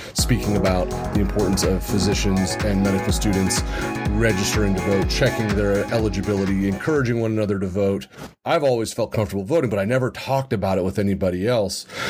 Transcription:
0.18 slap bass E2, analog polysynth G#3 B3 D#4 F#4, violin section G#5, kick, closed hi-hat
0.32 tambourine
0.43 slap bass E1, open hi-hat
0.56 slap bass E1, closed hi-hat, tambourine
0.66 slap bass E2, kick, clap, closed hi-hat
0.80 closed hi-hat
0.91 slap bass E1, open hi-hat
1.04 slap bass E1, closed hi-hat, tambourine
1.15 kick, closed hi-hat
1.30 tambourine
1.39 slap bass E1, analog polysynth G#3 B3 D#4 F#4, open hi-hat
1.53 slap bass E1, cross-stick, closed hi-hat, tambourine
1.63 slap bass E2, kick, clap, closed hi-hat
1.78 tambourine
1.88 slap bass E1, analog polysynth G#3 B3 D#4 F#4, open hi-hat
2.01 slap bass E1, closed hi-hat, tambourine
2.11 slap bass A1, analog polysynth B3 C#4 E4 F#4, kick, closed hi-hat
2.26 tambourine
2.36 slap bass A2, open hi-hat
2.50 slap bass A2, cross-stick, closed hi-hat, tambourine
2.60 slap bass A1, kick, clap, closed hi-hat
2.74 closed hi-hat, tambourine
2.85 slap bass A2, open hi-hat
2.98 slap bass A2, cross-stick, closed hi-hat, tambourine
3.09 slap bass A1, kick, closed hi-hat
3.22 tambourine
3.33 slap bass A2, open hi-hat
3.46 slap bass A2, cross-stick, closed hi-hat, tambourine
3.57 slap bass A1, kick, clap, closed hi-hat
3.70 tambourine
3.81 slap bass B2, analog polysynth A3 C#4 E4 F#4, open hi-hat
3.95 slap bass B2, closed hi-hat, tambourine
4.04 slap bass B1, analog polysynth A3 C#4 E4 F#4, kick, closed hi-hat
4.19 tambourine
4.29 slap bass B2, open hi-hat
4.43 slap bass B2, closed hi-hat, tambourine
4.53 slap bass B1, kick, clap, closed hi-hat
4.67 closed hi-hat, tambourine
4.78 slap bass B2, open hi-hat
4.91 slap bass B2, closed hi-hat, tambourine
5.02 slap bass B1, kick, closed hi-hat
5.15 tambourine
5.26 slap bass B2, analog polysynth A3 C#4 E4 F#4, open hi-hat
5.39 slap bass B2, cross-stick, closed hi-hat, tambourine
5.50 slap bass B1, kick, clap, closed hi-hat, tambourine
5.64 tambourine
5.75 slap bass G#2, analog polysynth G#3 C4 D#4 F#4, open hi-hat
5.88 slap bass G#2, closed hi-hat, tambourine
5.98 slap bass G#1, analog polysynth G#3 C4 D#4 F#4, kick, closed hi-hat
6.12 tambourine
6.23 slap bass G#2, open hi-hat
6.37 slap bass G#2, cross-stick, closed hi-hat, tambourine
6.47 slap bass G#1, kick, clap, closed hi-hat
6.60 closed hi-hat, tambourine
6.72 slap bass G#2, open hi-hat
6.85 slap bass G#2, cross-stick, closed hi-hat, tambourine
6.96 slap bass G#1, kick, closed hi-hat, tambourine
7.09 tambourine
7.20 slap bass G#2, open hi-hat
7.33 slap bass G#2, cross-stick, closed hi-hat, tambourine
7.44 slap bass G#1, kick, clap, closed hi-hat
7.58 tambourine
7.68 slap bass G#2, analog polysynth G#3 C4 D#4 F#4, open hi-hat
7.81 slap bass G#2, closed hi-hat, tambourine

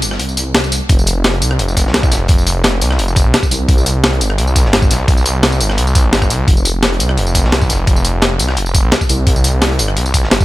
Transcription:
0.02 detuned saw bass G1, closed hi-hat, tambourine
0.11 cross-stick, snare
0.19 detuned saw bass C2, closed hi-hat
0.29 tambourine
0.37 closed hi-hat, tambourine
0.46 detuned saw bass C2
0.55 snare, closed hi-hat
0.64 tambourine
0.72 detuned saw bass C2, closed hi-hat, tambourine
0.89 detuned saw bass F1, kick, closed hi-hat
0.99 tambourine
1.06 closed hi-hat, tambourine
1.16 detuned saw bass F1
1.24 snare, closed hi-hat
1.33 closed hi-hat
1.42 detuned saw bass C2, closed hi-hat, tambourine
1.51 cross-stick
1.59 detuned saw bass F1, closed hi-hat
1.68 tambourine
1.77 kick, closed hi-hat, tambourine
1.86 detuned saw bass C2, snare
1.94 snare, closed hi-hat
2.03 kick, tambourine
2.11 detuned saw bass F1, snare, closed hi-hat, tambourine
2.28 detuned saw bass F1, kick, closed hi-hat
2.38 tambourine
2.47 closed hi-hat, tambourine
2.56 detuned saw bass F1
2.64 snare, closed hi-hat
2.81 detuned saw bass C2, closed hi-hat, tambourine
2.91 cross-stick, snare
2.99 detuned saw bass F1, closed hi-hat
3.08 tambourine
3.16 kick, closed hi-hat, tambourine
3.25 detuned saw bass C2
3.34 snare, closed hi-hat
3.43 kick, tambourine
3.51 detuned saw bass C2, closed hi-hat, tambourine
3.69 detuned saw bass C2, kick, closed hi-hat
3.78 tambourine
3.86 closed hi-hat, tambourine
3.95 detuned saw bass C2
4.04 snare, closed hi-hat
4.13 closed hi-hat
4.21 detuned saw bass G1, closed hi-hat, tambourine
4.30 cross-stick
4.38 detuned saw bass C2, closed hi-hat
4.47 tambourine
4.56 kick, closed hi-hat, tambourine
4.65 detuned saw bass G1, snare
4.73 snare, closed hi-hat
4.82 kick, tambourine
4.91 detuned saw bass C2, snare, closed hi-hat, tambourine
5.08 detuned saw bass C2, kick, closed hi-hat
5.17 tambourine
5.26 closed hi-hat, tambourine
5.35 detuned saw bass C2
5.43 snare, closed hi-hat
5.52 tambourine
5.60 detuned saw bass G1, closed hi-hat, tambourine
5.70 cross-stick, snare
5.78 detuned saw bass C2, closed hi-hat
5.87 tambourine
5.95 kick, closed hi-hat, tambourine
6.04 detuned saw bass G1
6.13 snare, closed hi-hat
6.22 kick, cross-stick, tambourine
6.30 detuned saw bass C2, closed hi-hat, tambourine
6.48 detuned saw bass F1, kick, closed hi-hat
6.57 tambourine
6.65 closed hi-hat, tambourine
6.74 detuned saw bass F1
6.83 snare, closed hi-hat
6.93 closed hi-hat
7.00 detuned saw bass C2, closed hi-hat, tambourine
7.09 cross-stick
7.17 detuned saw bass F1, closed hi-hat
7.27 tambourine
7.35 kick, closed hi-hat, tambourine
7.44 detuned saw bass C2, snare
7.52 snare, closed hi-hat
7.61 kick, tambourine
7.69 detuned saw bass F1, snare, closed hi-hat, tambourine
7.87 detuned saw bass F1, kick, closed hi-hat
7.96 tambourine
8.05 closed hi-hat, tambourine
8.14 detuned saw bass F1
8.22 snare, closed hi-hat
8.39 detuned saw bass C2, closed hi-hat, tambourine
8.49 cross-stick, snare
8.57 detuned saw bass F1, closed hi-hat
8.66 tambourine
8.74 kick, closed hi-hat, tambourine
8.84 detuned saw bass C2
8.92 snare, closed hi-hat
9.01 kick, tambourine
9.09 detuned saw bass C2, closed hi-hat, tambourine
9.27 detuned saw bass C2, kick, closed hi-hat
9.36 tambourine
9.44 closed hi-hat, tambourine
9.53 detuned saw bass C2
9.62 snare, closed hi-hat
9.71 closed hi-hat
9.79 detuned saw bass G1, closed hi-hat, tambourine
9.88 cross-stick
9.97 detuned saw bass C2, closed hi-hat
10.06 tambourine
10.14 kick, closed hi-hat, tambourine
10.23 detuned saw bass G1, snare
10.31 snare, closed hi-hat
10.40 kick, tambourine

